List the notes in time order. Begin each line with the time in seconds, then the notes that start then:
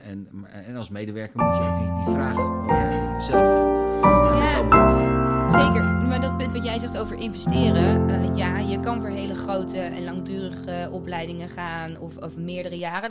1.39 F2 D5 A5 D6
2.06 A3 C4 F4
2.37 C5 C6
2.69 A#1 A#4 G5 A#5
3.33 G3 D4 G4 D5 G5
4.03 B1 G3 D4 G4 D5 B5 D6
4.72 C2 A#3 C4 G4 E5 C6 E6
5.49 F2 A3 C4
5.53 F4 F5 C6 F6
7.46 F2
7.55 C3
7.62 A3
7.70 C4
7.79 F4
7.87 A4